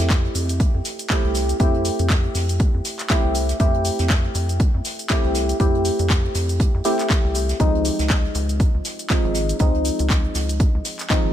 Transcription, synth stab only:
0, 0, Header, 1, 2, 480
1, 0, Start_track
1, 0, Key_signature, -1, "major"
1, 0, Tempo, 500000
1, 1535, Time_signature, 4, 2, 24, 8
1, 10873, End_track
2, 0, Start_track
2, 0, Title_t, "Synth stab"
2, 0, Program_c, 0, 62
2, 0, Note_on_c, 0, 57, 92
2, 0, Note_on_c, 0, 60, 86
2, 0, Note_on_c, 0, 64, 86
2, 0, Note_on_c, 0, 67, 96
2, 1029, Note_off_c, 0, 57, 0
2, 1030, Note_off_c, 0, 60, 0
2, 1030, Note_off_c, 0, 64, 0
2, 1031, Note_off_c, 0, 67, 0
2, 1054, Note_on_c, 0, 57, 83
2, 1054, Note_on_c, 0, 60, 77
2, 1055, Note_on_c, 0, 64, 78
2, 1055, Note_on_c, 0, 67, 98
2, 1510, Note_off_c, 0, 57, 0
2, 1510, Note_off_c, 0, 60, 0
2, 1511, Note_off_c, 0, 64, 0
2, 1511, Note_off_c, 0, 67, 0
2, 1533, Note_on_c, 0, 57, 89
2, 1534, Note_on_c, 0, 60, 85
2, 1535, Note_on_c, 0, 64, 84
2, 1536, Note_on_c, 0, 67, 102
2, 2950, Note_off_c, 0, 57, 0
2, 2950, Note_off_c, 0, 60, 0
2, 2950, Note_off_c, 0, 64, 0
2, 2951, Note_off_c, 0, 67, 0
2, 2973, Note_on_c, 0, 57, 83
2, 2974, Note_on_c, 0, 60, 77
2, 2974, Note_on_c, 0, 64, 79
2, 2974, Note_on_c, 0, 67, 89
2, 3430, Note_off_c, 0, 57, 0
2, 3430, Note_off_c, 0, 60, 0
2, 3430, Note_off_c, 0, 64, 0
2, 3430, Note_off_c, 0, 67, 0
2, 3453, Note_on_c, 0, 57, 92
2, 3454, Note_on_c, 0, 60, 87
2, 3455, Note_on_c, 0, 64, 82
2, 3456, Note_on_c, 0, 67, 101
2, 4869, Note_off_c, 0, 57, 0
2, 4870, Note_off_c, 0, 60, 0
2, 4871, Note_off_c, 0, 64, 0
2, 4871, Note_off_c, 0, 67, 0
2, 4894, Note_on_c, 0, 57, 84
2, 4894, Note_on_c, 0, 60, 79
2, 4895, Note_on_c, 0, 64, 77
2, 4896, Note_on_c, 0, 67, 97
2, 5350, Note_off_c, 0, 57, 0
2, 5350, Note_off_c, 0, 60, 0
2, 5350, Note_off_c, 0, 64, 0
2, 5351, Note_off_c, 0, 67, 0
2, 5373, Note_on_c, 0, 57, 92
2, 5374, Note_on_c, 0, 60, 82
2, 5375, Note_on_c, 0, 64, 83
2, 5376, Note_on_c, 0, 67, 103
2, 6554, Note_off_c, 0, 57, 0
2, 6554, Note_off_c, 0, 60, 0
2, 6555, Note_off_c, 0, 64, 0
2, 6555, Note_off_c, 0, 67, 0
2, 6574, Note_on_c, 0, 57, 81
2, 6575, Note_on_c, 0, 60, 74
2, 6576, Note_on_c, 0, 64, 78
2, 6577, Note_on_c, 0, 67, 95
2, 7270, Note_off_c, 0, 57, 0
2, 7270, Note_off_c, 0, 60, 0
2, 7271, Note_off_c, 0, 64, 0
2, 7271, Note_off_c, 0, 67, 0
2, 7293, Note_on_c, 0, 53, 90
2, 7294, Note_on_c, 0, 56, 85
2, 7295, Note_on_c, 0, 60, 84
2, 7296, Note_on_c, 0, 63, 103
2, 8710, Note_off_c, 0, 53, 0
2, 8710, Note_off_c, 0, 56, 0
2, 8711, Note_off_c, 0, 60, 0
2, 8711, Note_off_c, 0, 63, 0
2, 8734, Note_on_c, 0, 53, 88
2, 8734, Note_on_c, 0, 56, 75
2, 8735, Note_on_c, 0, 60, 76
2, 8735, Note_on_c, 0, 63, 96
2, 9190, Note_off_c, 0, 53, 0
2, 9190, Note_off_c, 0, 56, 0
2, 9190, Note_off_c, 0, 60, 0
2, 9191, Note_off_c, 0, 63, 0
2, 9214, Note_on_c, 0, 53, 86
2, 9215, Note_on_c, 0, 56, 83
2, 9216, Note_on_c, 0, 60, 85
2, 9218, Note_on_c, 0, 63, 102
2, 10630, Note_off_c, 0, 53, 0
2, 10630, Note_off_c, 0, 56, 0
2, 10631, Note_off_c, 0, 60, 0
2, 10632, Note_off_c, 0, 63, 0
2, 10654, Note_on_c, 0, 53, 87
2, 10655, Note_on_c, 0, 56, 78
2, 10655, Note_on_c, 0, 60, 80
2, 10656, Note_on_c, 0, 63, 93
2, 10873, Note_off_c, 0, 53, 0
2, 10873, Note_off_c, 0, 56, 0
2, 10873, Note_off_c, 0, 60, 0
2, 10873, Note_off_c, 0, 63, 0
2, 10873, End_track
0, 0, End_of_file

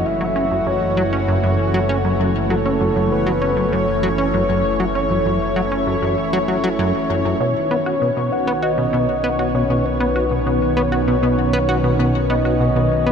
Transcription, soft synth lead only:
0, 0, Header, 1, 2, 480
1, 0, Start_track
1, 0, Tempo, 612245
1, 43, Time_signature, 4, 2, 24, 8
1, 10280, End_track
2, 0, Start_track
2, 0, Title_t, "Soft synth lead"
2, 0, Program_c, 0, 80
2, 45, Note_on_c, 0, 76, 101
2, 523, Note_on_c, 0, 73, 91
2, 535, Note_off_c, 0, 76, 0
2, 1723, Note_off_c, 0, 73, 0
2, 1965, Note_on_c, 0, 69, 98
2, 2413, Note_off_c, 0, 69, 0
2, 2444, Note_on_c, 0, 71, 106
2, 2922, Note_on_c, 0, 73, 110
2, 2934, Note_off_c, 0, 71, 0
2, 5323, Note_off_c, 0, 73, 0
2, 5803, Note_on_c, 0, 73, 104
2, 6524, Note_on_c, 0, 78, 110
2, 6536, Note_off_c, 0, 73, 0
2, 6763, Note_on_c, 0, 75, 107
2, 6775, Note_off_c, 0, 78, 0
2, 7482, Note_off_c, 0, 75, 0
2, 7486, Note_on_c, 0, 73, 89
2, 7723, Note_on_c, 0, 71, 95
2, 7735, Note_off_c, 0, 73, 0
2, 8683, Note_off_c, 0, 71, 0
2, 9644, Note_on_c, 0, 75, 101
2, 10280, Note_off_c, 0, 75, 0
2, 10280, End_track
0, 0, End_of_file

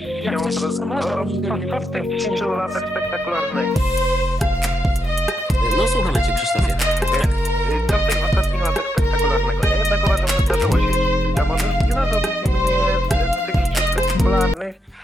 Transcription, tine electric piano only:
0, 0, Header, 1, 2, 480
1, 0, Start_track
1, 0, Tempo, 434783
1, 312, Time_signature, 4, 2, 24, 8
1, 16049, End_track
2, 0, Start_track
2, 0, Title_t, "Tine electric piano"
2, 0, Program_c, 0, 4
2, 0, Control_c, 0, 64, 127
2, 0, Note_on_c, 0, 53, 58
2, 0, Note_on_c, 0, 60, 57
2, 0, Note_on_c, 0, 63, 61
2, 0, Note_on_c, 0, 68, 65
2, 246, Note_off_c, 0, 53, 0
2, 261, Note_off_c, 0, 60, 0
2, 268, Note_on_c, 0, 54, 62
2, 277, Note_off_c, 0, 63, 0
2, 293, Note_off_c, 0, 68, 0
2, 299, Note_on_c, 0, 58, 61
2, 326, Control_c, 0, 64, 0
2, 330, Note_on_c, 0, 61, 54
2, 362, Note_on_c, 0, 70, 70
2, 490, Control_c, 0, 64, 127
2, 3846, Note_off_c, 0, 54, 0
2, 3861, Note_off_c, 0, 58, 0
2, 3877, Note_off_c, 0, 61, 0
2, 3891, Note_on_c, 0, 54, 46
2, 3893, Note_off_c, 0, 70, 0
2, 3906, Note_on_c, 0, 58, 45
2, 3922, Note_on_c, 0, 61, 45
2, 3937, Note_on_c, 0, 70, 57
2, 4141, Note_off_c, 0, 54, 0
2, 4149, Note_off_c, 0, 58, 0
2, 4157, Note_off_c, 0, 61, 0
2, 4165, Note_off_c, 0, 70, 0
2, 4165, Control_c, 0, 64, 0
2, 4378, Control_c, 0, 64, 127
2, 8008, Control_c, 0, 64, 0
2, 11791, Note_on_c, 0, 53, 62
2, 11822, Note_on_c, 0, 60, 55
2, 11854, Note_on_c, 0, 63, 58
2, 11885, Note_on_c, 0, 68, 69
2, 12027, Control_c, 0, 64, 127
2, 15607, Note_off_c, 0, 53, 0
2, 15620, Note_on_c, 0, 54, 69
2, 15623, Note_off_c, 0, 60, 0
2, 15639, Note_off_c, 0, 63, 0
2, 15652, Note_on_c, 0, 58, 58
2, 15654, Note_off_c, 0, 68, 0
2, 15683, Note_on_c, 0, 61, 56
2, 15687, Control_c, 0, 64, 0
2, 15714, Note_on_c, 0, 70, 67
2, 15894, Control_c, 0, 64, 127
2, 16049, Note_off_c, 0, 54, 0
2, 16049, Note_off_c, 0, 58, 0
2, 16049, Note_off_c, 0, 61, 0
2, 16049, Note_off_c, 0, 70, 0
2, 16049, End_track
0, 0, End_of_file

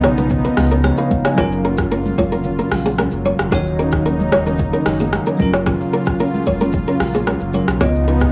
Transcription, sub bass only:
0, 0, Header, 1, 2, 480
1, 0, Start_track
1, 0, Key_signature, 6, "major"
1, 0, Tempo, 535714
1, 1235, Time_signature, 4, 2, 24, 8
1, 7452, End_track
2, 0, Start_track
2, 0, Title_t, "Sub bass"
2, 0, Program_c, 0, 38
2, 34, Note_on_c, 0, 35, 92
2, 430, Note_off_c, 0, 35, 0
2, 513, Note_on_c, 0, 37, 94
2, 815, Note_off_c, 0, 37, 0
2, 1234, Note_on_c, 0, 30, 108
2, 1918, Note_off_c, 0, 30, 0
2, 1955, Note_on_c, 0, 29, 89
2, 2350, Note_off_c, 0, 29, 0
2, 2434, Note_on_c, 0, 34, 94
2, 2735, Note_off_c, 0, 34, 0
2, 2799, Note_on_c, 0, 30, 89
2, 2997, Note_off_c, 0, 30, 0
2, 3040, Note_on_c, 0, 29, 88
2, 3134, Note_off_c, 0, 29, 0
2, 3155, Note_on_c, 0, 27, 112
2, 3839, Note_off_c, 0, 27, 0
2, 3875, Note_on_c, 0, 27, 86
2, 4270, Note_off_c, 0, 27, 0
2, 4354, Note_on_c, 0, 30, 97
2, 4655, Note_off_c, 0, 30, 0
2, 4837, Note_on_c, 0, 30, 101
2, 5231, Note_off_c, 0, 30, 0
2, 5796, Note_on_c, 0, 29, 93
2, 6191, Note_off_c, 0, 29, 0
2, 6276, Note_on_c, 0, 34, 94
2, 6576, Note_off_c, 0, 34, 0
2, 6640, Note_on_c, 0, 30, 92
2, 6838, Note_off_c, 0, 30, 0
2, 6880, Note_on_c, 0, 35, 92
2, 6975, Note_off_c, 0, 35, 0
2, 6996, Note_on_c, 0, 37, 105
2, 7452, Note_off_c, 0, 37, 0
2, 7452, End_track
0, 0, End_of_file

